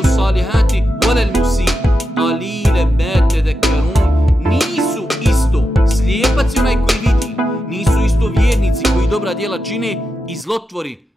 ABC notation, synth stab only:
X:1
M:4/4
L:1/16
Q:1/4=92
K:Am
V:1 name="Synth stab"
[CEAB] z2 [CEAB] z2 [CEAB] z [B,E^GB]3 [B,EGB] z [B,EGB] z2 | [CEAB] z2 [CEAB] z2 [CEAB] z [DEFA]3 [DEFA] z [DEFA] z2 | [CEAB] z2 [CEAB] z2 [CEAB] z [B,E^GB]3 [B,EGB] z [B,EGB] z2 | [CEAB] z2 [CEAB] z2 [CEAB] z8 z |]